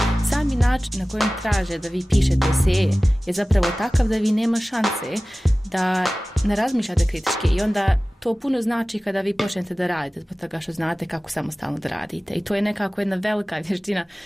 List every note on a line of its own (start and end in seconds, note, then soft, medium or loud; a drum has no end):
0.00 2.07 A1 medium
0.00 clap medium
0.00 shaker soft
0.19 shaker soft
0.31 shaker medium
0.49 shaker soft
0.61 kick loud
0.61 shaker soft
0.79 shaker soft
0.92 shaker medium
1.10 shaker soft
1.21 clap loud
1.21 shaker soft
1.40 shaker soft
1.52 kick medium
1.52 shaker medium
1.70 shaker soft
1.83 shaker soft
2.00 shaker soft
2.12 2.73 C2 medium
2.12 kick medium
2.12 shaker medium
2.31 shaker soft
2.42 clap medium
2.42 shaker soft
2.60 kick medium
2.60 shaker soft
2.73 2.97 G2 medium
2.73 shaker medium
2.91 shaker soft
3.03 kick loud
3.03 shaker soft
3.22 shaker soft
3.34 shaker medium
3.51 kick loud
3.51 shaker soft
3.64 clap medium
3.64 shaker soft
3.82 shaker soft
3.94 kick loud
3.94 shaker medium
4.13 shaker soft
4.25 shaker soft
4.43 shaker soft
4.55 shaker medium
4.73 shaker soft
4.85 clap medium
4.85 shaker soft
5.03 shaker soft
5.16 shaker medium
5.34 shaker soft
5.45 kick loud
5.45 shaker soft
5.64 shaker soft
5.77 shaker medium
5.94 shaker soft
6.06 clap medium
6.06 shaker soft
6.25 shaker soft
6.36 kick medium
6.36 shaker medium
6.55 shaker soft
6.68 shaker soft
6.85 shaker soft
6.97 kick medium
6.97 shaker medium
7.16 shaker soft
7.27 clap medium
7.27 shaker soft
7.45 kick medium
7.45 shaker soft
7.58 shaker medium
7.76 shaker soft
7.88 kick loud
9.39 cross-stick medium